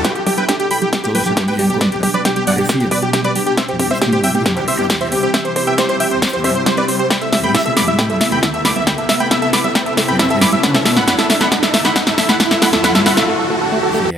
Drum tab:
HH |xxoxxxoxxxoxxxox|xxo-xxoxxxo-xxox|xxoxxxo-xxoxxxo-|xxo-xxoxxxoxxxo-|
SD |o---o---o---o---|o---o---o---o---|o---o---o---o---|o---o---o---o---|
BD |o-o-o---o---o---|o-o-o---o-o-o---|o-o-o---o---o---|o-o-o---o-o-o---|

HH |xxo-xxoxxxoxxxox|xxoxxxoxxxoxxxox|xxo-xxoxxxoxxxox|xxoxxxox--------|
SD |o-o-o-o-o-o-o-o-|o-o-o-o-o-o-o-o-|oooooooooooooooo|oooooooo--------|
BD |o-o-o---o---o---|o-o-o---o-o-o---|o-o-o---o---o---|o-o-o-----------|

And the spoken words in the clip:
Todo se volvía en contra. Parecía que el destino había marcado ya el final de ese camino al que llamamos vida y a las 24 horas a Domingo se le